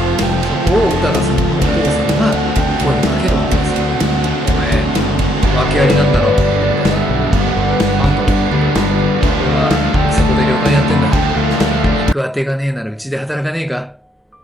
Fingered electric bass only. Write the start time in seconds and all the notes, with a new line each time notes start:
Already playing: F1
0.20 F1
0.67 F1
0.92 F1
1.15 C#2
1.62 D2
1.86 D2
2.10 D2
2.33 D2
2.57 D2
2.81 C2
3.05 D2
3.28 D2
3.53 D2
3.77 D2
4.01 D2
4.48 D2
4.73 D2
4.96 F#1
5.43 G1
5.68 G1
5.91 G1
6.14 G1
6.38 G1
6.85 G1
7.09 B1
7.33 G1
7.57 G1
7.81 G1
8.28 G2
8.51 D2
8.76 G1
9.23 D2
9.46 D2
9.71 D2
9.94 D2
10.18 D2
10.66 D2
10.89 F2
11.13 D2
11.36 D2
11.60 D2
12.09 D3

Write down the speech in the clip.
うん。そこを宇多田さんのお父さんが声をかけるわけですよ。うん。うん。おめえ、訳ありなんだろ？みたいな。あんたは？俺は、そこで旅館やってんだ。行く当てがねえならうちで働かねえか